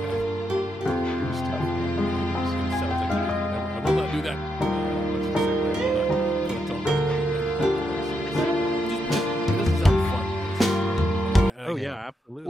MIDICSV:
0, 0, Header, 1, 5, 480
1, 0, Start_track
1, 0, Key_signature, -3, "major"
1, 0, Tempo, 750000
1, 547, Time_signature, 4, 2, 24, 8
1, 7359, End_track
2, 0, Start_track
2, 0, Title_t, "Nylon-string guitar"
2, 0, Program_c, 0, 24
2, 0, Note_on_c, 0, 70, 71
2, 316, Note_off_c, 0, 70, 0
2, 319, Note_on_c, 0, 67, 65
2, 495, Note_off_c, 0, 67, 0
2, 517, Note_on_c, 0, 67, 47
2, 554, Note_off_c, 0, 67, 0
2, 559, Note_on_c, 0, 65, 64
2, 1967, Note_off_c, 0, 65, 0
2, 1993, Note_on_c, 0, 65, 65
2, 2475, Note_on_c, 0, 67, 78
2, 2484, Note_off_c, 0, 65, 0
2, 2952, Note_off_c, 0, 67, 0
2, 2955, Note_on_c, 0, 70, 73
2, 3425, Note_off_c, 0, 70, 0
2, 3433, Note_on_c, 0, 70, 82
2, 3672, Note_off_c, 0, 70, 0
2, 3675, Note_on_c, 0, 72, 81
2, 4125, Note_off_c, 0, 72, 0
2, 4155, Note_on_c, 0, 70, 76
2, 4218, Note_off_c, 0, 70, 0
2, 4395, Note_on_c, 0, 70, 87
2, 4879, Note_on_c, 0, 67, 74
2, 4885, Note_off_c, 0, 70, 0
2, 5359, Note_off_c, 0, 67, 0
2, 5361, Note_on_c, 0, 65, 75
2, 5835, Note_off_c, 0, 65, 0
2, 5843, Note_on_c, 0, 65, 78
2, 6319, Note_off_c, 0, 65, 0
2, 6322, Note_on_c, 0, 67, 82
2, 6768, Note_off_c, 0, 67, 0
2, 6803, Note_on_c, 0, 70, 83
2, 7249, Note_off_c, 0, 70, 0
2, 7285, Note_on_c, 0, 70, 84
2, 7359, Note_off_c, 0, 70, 0
2, 7359, End_track
3, 0, Start_track
3, 0, Title_t, "Felt piano"
3, 0, Program_c, 1, 0
3, 0, Control_c, 1, 64, 127
3, 0, Note_on_c, 1, 43, 55
3, 0, Note_on_c, 1, 50, 40
3, 0, Note_on_c, 1, 53, 45
3, 0, Note_on_c, 1, 58, 45
3, 0, Note_on_c, 1, 62, 47
3, 70, Note_off_c, 1, 58, 0
3, 70, Note_on_c, 1, 58, 44
3, 520, Note_off_c, 1, 43, 0
3, 523, Note_off_c, 1, 62, 0
3, 534, Note_off_c, 1, 58, 0
3, 547, Note_on_c, 1, 41, 54
3, 556, Control_c, 1, 64, 0
3, 561, Note_off_c, 1, 53, 0
3, 562, Note_off_c, 1, 50, 0
3, 653, Control_c, 1, 64, 127
3, 785, Note_on_c, 1, 48, 41
3, 1023, Note_on_c, 1, 53, 43
3, 1265, Note_on_c, 1, 56, 45
3, 1505, Note_on_c, 1, 60, 46
3, 1720, Note_off_c, 1, 48, 0
3, 1742, Note_on_c, 1, 80, 52
3, 1856, Note_off_c, 1, 80, 0
3, 1860, Note_on_c, 1, 79, 53
3, 1959, Note_off_c, 1, 53, 0
3, 1973, Note_off_c, 1, 56, 0
3, 1975, Note_off_c, 1, 79, 0
3, 1981, Note_on_c, 1, 77, 50
3, 1983, Note_on_c, 1, 56, 41
3, 2095, Note_off_c, 1, 77, 0
3, 2106, Note_on_c, 1, 75, 52
3, 2440, Note_off_c, 1, 60, 0
3, 2441, Note_off_c, 1, 41, 0
3, 2441, Note_off_c, 1, 75, 0
3, 2450, Note_off_c, 1, 56, 0
3, 2464, Note_on_c, 1, 39, 52
3, 2476, Control_c, 1, 64, 0
3, 2590, Control_c, 1, 64, 127
3, 2944, Note_on_c, 1, 53, 41
3, 2947, Note_on_c, 1, 55, 37
3, 2949, Note_on_c, 1, 63, 45
3, 3411, Note_off_c, 1, 53, 0
3, 3412, Note_off_c, 1, 55, 0
3, 3413, Note_off_c, 1, 63, 0
3, 3420, Note_on_c, 1, 53, 40
3, 3422, Note_on_c, 1, 55, 37
3, 3424, Note_on_c, 1, 63, 46
3, 3888, Note_off_c, 1, 53, 0
3, 3890, Note_off_c, 1, 55, 0
3, 3891, Note_off_c, 1, 63, 0
3, 3897, Note_on_c, 1, 53, 38
3, 3901, Note_on_c, 1, 55, 38
3, 3905, Note_on_c, 1, 63, 44
3, 4360, Note_off_c, 1, 39, 0
3, 4367, Note_off_c, 1, 53, 0
3, 4369, Note_off_c, 1, 55, 0
3, 4371, Note_off_c, 1, 63, 0
3, 4385, Note_on_c, 1, 38, 56
3, 4395, Control_c, 1, 64, 0
3, 4519, Control_c, 1, 64, 127
3, 4861, Note_on_c, 1, 53, 41
3, 4866, Note_on_c, 1, 58, 40
3, 4866, Note_on_c, 1, 62, 49
3, 5329, Note_off_c, 1, 53, 0
3, 5332, Note_off_c, 1, 58, 0
3, 5332, Note_off_c, 1, 62, 0
3, 5342, Note_on_c, 1, 53, 44
3, 5345, Note_on_c, 1, 58, 40
3, 5348, Note_on_c, 1, 62, 49
3, 5810, Note_off_c, 1, 53, 0
3, 5811, Note_off_c, 1, 58, 0
3, 5813, Note_off_c, 1, 62, 0
3, 5822, Note_on_c, 1, 53, 42
3, 5826, Note_on_c, 1, 58, 38
3, 5827, Note_on_c, 1, 62, 44
3, 6280, Note_off_c, 1, 38, 0
3, 6290, Note_off_c, 1, 53, 0
3, 6292, Note_off_c, 1, 58, 0
3, 6292, Note_off_c, 1, 62, 0
3, 6310, Note_on_c, 1, 43, 59
3, 6314, Control_c, 1, 64, 0
3, 6411, Control_c, 1, 64, 127
3, 6784, Note_on_c, 1, 55, 45
3, 6788, Note_on_c, 1, 58, 40
3, 6789, Note_on_c, 1, 65, 50
3, 7251, Note_off_c, 1, 55, 0
3, 7253, Note_off_c, 1, 58, 0
3, 7253, Note_off_c, 1, 65, 0
3, 7261, Note_on_c, 1, 55, 46
3, 7265, Note_on_c, 1, 58, 42
3, 7266, Note_on_c, 1, 65, 50
3, 7359, Note_off_c, 1, 43, 0
3, 7359, Note_off_c, 1, 55, 0
3, 7359, Note_off_c, 1, 58, 0
3, 7359, Note_off_c, 1, 65, 0
3, 7359, End_track
4, 0, Start_track
4, 0, Title_t, "String section"
4, 0, Program_c, 2, 48
4, 0, Note_on_c, 2, 43, 53
4, 0, Note_on_c, 2, 50, 49
4, 0, Note_on_c, 2, 58, 46
4, 0, Note_on_c, 2, 65, 60
4, 521, Note_off_c, 2, 50, 0
4, 522, Note_off_c, 2, 58, 0
4, 523, Note_off_c, 2, 65, 0
4, 527, Note_off_c, 2, 43, 0
4, 545, Note_on_c, 2, 41, 54
4, 546, Note_on_c, 2, 56, 53
4, 546, Note_on_c, 2, 65, 60
4, 548, Note_on_c, 2, 48, 51
4, 2446, Note_off_c, 2, 41, 0
4, 2447, Note_off_c, 2, 56, 0
4, 2447, Note_off_c, 2, 65, 0
4, 2448, Note_off_c, 2, 48, 0
4, 2463, Note_on_c, 2, 51, 48
4, 2463, Note_on_c, 2, 65, 64
4, 2464, Note_on_c, 2, 39, 55
4, 2464, Note_on_c, 2, 55, 51
4, 4366, Note_off_c, 2, 39, 0
4, 4366, Note_off_c, 2, 51, 0
4, 4366, Note_off_c, 2, 55, 0
4, 4382, Note_on_c, 2, 38, 58
4, 4385, Note_on_c, 2, 50, 52
4, 4385, Note_on_c, 2, 58, 53
4, 6285, Note_off_c, 2, 38, 0
4, 6308, Note_on_c, 2, 43, 65
4, 7359, Note_off_c, 2, 43, 0
4, 7359, Note_off_c, 2, 50, 0
4, 7359, Note_off_c, 2, 58, 0
4, 7359, Note_off_c, 2, 65, 0
4, 7359, End_track
5, 0, Start_track
5, 0, Title_t, "Drums"
5, 5831, Note_on_c, 9, 38, 50
5, 5895, Note_off_c, 9, 38, 0
5, 6068, Note_on_c, 9, 45, 72
5, 6132, Note_off_c, 9, 45, 0
5, 6185, Note_on_c, 9, 43, 70
5, 6249, Note_off_c, 9, 43, 0
5, 6306, Note_on_c, 9, 43, 81
5, 6307, Note_on_c, 9, 36, 85
5, 6370, Note_off_c, 9, 43, 0
5, 6371, Note_off_c, 9, 36, 0
5, 6787, Note_on_c, 9, 38, 93
5, 6851, Note_off_c, 9, 38, 0
5, 7026, Note_on_c, 9, 43, 58
5, 7090, Note_off_c, 9, 43, 0
5, 7265, Note_on_c, 9, 43, 58
5, 7266, Note_on_c, 9, 36, 79
5, 7329, Note_off_c, 9, 43, 0
5, 7330, Note_off_c, 9, 36, 0
5, 7359, End_track
0, 0, End_of_file